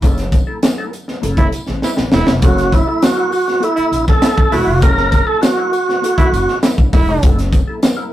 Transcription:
0.02 F#1 A#3 E4 A4, kick, closed hi-hat, tambourine
0.18 snare, closed hi-hat
0.32 muted clean electric guitar stroke, kick, closed hi-hat, tambourine
0.47 A#3 E4 A4
0.63 muted clean electric guitar stroke, snare, closed hi-hat, tambourine
0.78 A#3 E4 A#4
0.92 muted clean electric guitar stroke, closed hi-hat, tambourine
1.08 muted clean electric guitar stroke, snare
1.22 F#1 A#3 E4 A4, closed hi-hat, tambourine
1.37 E4, kick, closed hi-hat
1.52 muted clean electric guitar stroke, closed hi-hat, tambourine
1.67 A1, muted clean electric guitar stroke, snare
1.82 E4, muted clean electric guitar stroke, snare, tambourine
1.96 A#1, muted clean electric guitar stroke, snare
2.11 E1 A#3 E4 A4, snare, tambourine
2.27 F1, muted clean electric guitar stroke, snare
2.42 F#1 A#3 E4 F#4 A4, kick, closed hi-hat, tambourine
2.58 snare, closed hi-hat
2.72 E4, muted clean electric guitar stroke, kick, closed hi-hat, tambourine
2.87 A#3 E4 A4
3.02 F#4, snare, closed hi-hat, tambourine
3.16 A#3 E4 A#4
3.32 F#4, muted clean electric guitar stroke, open hi-hat, tambourine
3.46 muted clean electric guitar stroke, snare
3.60 A#3 E4 A4, closed hi-hat
3.76 E4, muted upright bass stroke, closed hi-hat
3.92 A#1, muted clean electric guitar stroke, closed hi-hat, tambourine
4.06 A4, muted clean electric guitar stroke, kick, snare
4.22 E4, muted clean electric guitar stroke, snare, closed hi-hat, tambourine
4.37 A1, muted clean electric guitar stroke, kick
4.52 E1 A#3 E4 F#4 A4, snare, open hi-hat
4.67 F1, muted clean electric guitar stroke
4.81 F#1 A#3 E4 A4 A#4, kick, closed hi-hat, tambourine
4.97 snare
5.11 A#4, muted clean electric guitar stroke, kick, closed hi-hat, tambourine
5.27 A#3 E4 A4
5.42 F#4, muted clean electric guitar stroke, snare, closed hi-hat, tambourine
5.57 A#3 E4 A#4
5.73 muted clean electric guitar stroke, closed hi-hat, tambourine
5.88 muted clean electric guitar stroke, snare
6.02 A#3 E4 A4, closed hi-hat, tambourine
6.18 E4, muted upright bass stroke, kick, closed hi-hat
6.32 F#1, muted clean electric guitar stroke, closed hi-hat, tambourine
6.48 muted clean electric guitar stroke, snare
6.62 E4, muted clean electric guitar stroke, snare, closed hi-hat, tambourine
6.78 A#1, muted clean electric guitar stroke, kick
6.93 E1 A#3 E4 A4, kick, snare, open hi-hat, tambourine
7.07 F1, muted clean electric guitar stroke
7.22 F#1 A#3 E4 A4, kick, closed hi-hat, tambourine
7.39 snare, closed hi-hat
7.52 muted clean electric guitar stroke, kick, closed hi-hat, tambourine
7.67 A#3 E4 A4
7.81 muted clean electric guitar stroke, snare, closed hi-hat, tambourine
7.97 A#3 E4 A#4

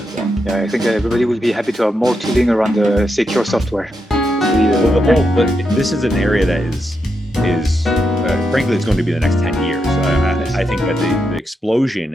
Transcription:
0.06 snare
0.17 high tom
0.37 kick
0.48 hi-hat pedal, high tom
0.68 snare
0.79 snare
0.99 kick
1.10 floor tom, hi-hat pedal
1.31 floor tom
1.42 snare
1.62 snare
1.73 hi-hat pedal
2.03 snare
2.24 snare
2.35 kick, hi-hat pedal
2.65 high tom
2.84 high tom
2.96 kick, hi-hat pedal
3.27 snare
3.47 floor tom
3.60 kick, hi-hat pedal
3.91 snare
4.11 C#4 G#4, kick
4.22 snare, hi-hat pedal
4.41 A#3 C#4 F#4, snare
4.54 D#2, kick, ride
4.71 A#3 D#4, snare, ride
4.76 F#3
4.84 C#2 F#3 A#3 C#4 F4, hi-hat pedal
5.03 C#4, ride
5.08 A#3 F#4
5.16 F2, kick, ride
5.36 F#3 A#3 C#4 F4
5.47 F#2, kick, hi-hat pedal, ride
5.65 D#4, snare
5.70 G3 A#3
5.79 D#2, kick, ride
6.10 B1 G3 A#3 C#4 F4, kick, snare, hi-hat pedal, ride
6.30 kick
6.41 A#1, kick, ride
6.72 D#2, kick, hi-hat pedal, ride
6.92 ride
7.03 G#1, kick, ride
7.34 A#1 A#3 B3 D#4 F#4, kick, hi-hat pedal, ride
7.44 G#1
7.56 F#1
7.65 D#2, kick, ride
7.85 A#3 B3 D#4 F#4
7.96 F#2, kick, hi-hat pedal, ride
8.17 ride
8.28 F2 G#3 B3 D#4 G4, kick, ride
8.39 snare
8.50 snare
8.60 G#2, kick, hi-hat pedal, ride
8.71 snare
8.79 snare, ride
8.91 A#2, kick, ride
9.22 F2 G#3 A#3 D4 F4, kick, hi-hat pedal, ride
9.44 G#4
9.53 D#2 C#4 F#4 A#4, kick, ride
9.73 ride
9.84 C#2 F#3 A#3 C#4 C#5 F5, kick, hi-hat pedal, ride
10.03 F4 F#4 C#5, ride
10.15 D#2, kick
10.45 B1, kick, hi-hat pedal, ride
10.69 B4
10.77 A#1 C#4 E4 A#4, kick, ride
10.96 snare, ride
11.01 C#4 E4 G#4
11.09 G#1 G#3 A#3 C#4 E4, hi-hat pedal

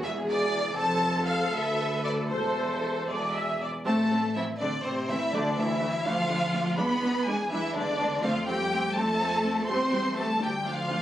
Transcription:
0.01 E1 E2 G#4 E5
0.28 D5
0.75 F1 F2 A4 C5 A5
1.26 F5
1.50 D2 B4 E5
2.03 D5
2.30 E1 E2 A4 C5
2.69 A4
3.09 E1 E2 G#4 D5
3.35 E5
3.62 D5
3.86 A1 A3 C4 A4 A5
4.11 A3 C4
4.35 E3 A3 C4 E4 E5
4.59 A1 D3 A3 C4 D4 D5
4.85 C3 A3 C4 C5
5.09 E3 A3 C4 E4 E5
5.32 D2 D3 A3 D4 D5
5.57 E3 A3 D4 E4 E5
5.81 A3 D4
6.03 D2 F3 A3 D4 F5
6.07 F4
6.29 A3 D4
6.53 A3 D4
6.77 E2 G#3 B3 D4 B4 B5
7.03 G#3 D4
7.25 G#3 D4 G#4 G#5
7.50 E2 E3 G#3 D4 E4 E5
7.75 D3 G#3 D4 D5
7.99 G#3 D4
8.23 F2 F3 A3 C4 F4 F5
8.47 G3 A3 C4 G4 G5
8.73 A3 C4
8.94 F2 A3 C4 A4 A5
9.20 A3 C4
9.44 A3 C4
9.68 E2 G3 C4 C5 C6
9.92 G3 C4
10.16 G3 A3 C4 A4 A5
10.39 D2 G3 A3 D4 G4 G5
10.64 F3 A3 D4 F4 F5
10.89 A3 D4

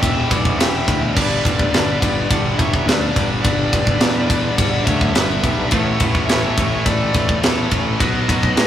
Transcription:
Already playing: E2 B2 E3
0.01 E1 E2 B2 E3 G3 E5 G5, kick, ride
0.09 E3 G3
0.17 E3 G3
0.24 E3 G3
0.30 B1 E2 B2 E3 G3 D5 F#5, kick, ride
0.39 E3 G3
0.45 E3 G3, kick
0.55 E2 E3 G3 E5
0.59 E1 B2 E3 G5, snare, ride
0.63 G3
0.69 E3 G3
0.77 E3 G3
0.85 D2 E2 B2 E3 G3, kick, ride
0.93 E3 G3
1.00 E3 G3
1.08 E3 G3
1.15 G1 G2 D3 G3 B4 D5, kick, crash
1.24 G2 D3
1.32 G2 D3
1.40 G2 D3
1.45 G1 G2 D3 G3, kick, ride
1.54 G2 D3
1.59 G2 D3, kick
1.69 G1 G2 D3 G3
1.74 G2 D3, snare, ride
1.84 G2 D3
1.92 G2 D3
2.00 G1 G2 D3 G3, kick, ride
2.07 G2 D3
2.14 G2 D3
2.23 G2 D3
2.29 G1 G2 D3 G3 D5 F#5, kick, ride
2.37 G2 D3
2.46 G2 D3
2.53 G2 D3
2.58 G1 G2 D3 G3 C#5 E5, kick, ride
2.69 G2 D3
2.74 G2 D3, kick
2.83 D2 G2 D3 G3 B4
2.87 G2 D5, snare, ride
2.93 D3
2.99 G2 D3
3.05 G2 D3
3.14 G1 G2 D3 G3, kick, ride
3.21 G2 D3
3.29 G2 D3
3.37 G2 D3
3.42 G1 G2 G3 B4 D5, kick, ride
3.46 D3
3.53 G2 D3
3.60 G2 D3
3.68 G2 D3
3.73 G1 G2 G3, kick, ride
3.77 D3
3.84 G2 D3, kick
3.90 G2 D3
3.98 E2 G2 D3 G3, snare, ride
4.06 G2 D3
4.14 G2 D3
4.21 G2 D3
4.29 G2 D3 G3, kick, ride
4.36 G2 D3
4.43 G2 D3
4.51 G2 D3
4.57 G1 G2 D3 G3 D5 F#5, kick, ride
4.67 G2 D3
4.74 G2 D3
4.81 G2 D3 E5
4.86 D2 G2 D3 G3 C#5, kick, ride
4.96 G2 D3
5.01 G2 D3, kick
5.13 G1 G2 D3 G3 B4 E5, snare, ride
5.20 G2 D3
5.27 G2 D3
5.35 G2 D3
5.42 B1 G2 D3 G3, kick, ride
5.49 G2 D3
5.57 G2 D3
5.65 G2 D3 F#5
5.71 A1 A2 E3 A3 C#5, kick, ride
5.80 A2 E3
5.87 A2 E3
5.94 A2 E3
6.00 A1 A2 E3 A3, kick, ride
6.10 A2 E3
6.15 A2 E3, kick
6.24 A2 E3 E5
6.29 A1 A3 C#5, snare, ride
6.33 A2 E3
6.40 A2 E3
6.48 A2 E3
6.55 A1 A2 E3, kick, ride
6.60 A2 E3 A3
6.70 A2 E3
6.79 A2 E3
6.85 A1 A2 E3 A4 D5, kick, ride
6.89 A3
6.93 A2 E3
7.00 A2 E3
7.08 A2 E3
7.14 A1 A2 E3 A3, kick, ride
7.24 A2 E3
7.29 A2 E3, kick
7.39 E2 A2 E3 C#5
7.43 A2 E3 A3 A4, snare, ride
7.54 A2 E3
7.61 A2 E3
7.70 A1 A2 E3 A3, kick, ride
7.78 A2 E3
7.84 A2 E3
7.93 A2 E3
7.99 B1 B2 F#3 B3 B4 D#5, kick, ride
8.09 B2 F#3
8.17 B2 F#3
8.25 B1 B2 F#3
8.29 B2 F#3 B3, kick, ride
8.40 B2 F#3, kick
8.47 B2 F#3
8.54 A2 B2 F#3 B3, snare, ride
8.62 B2 F#3

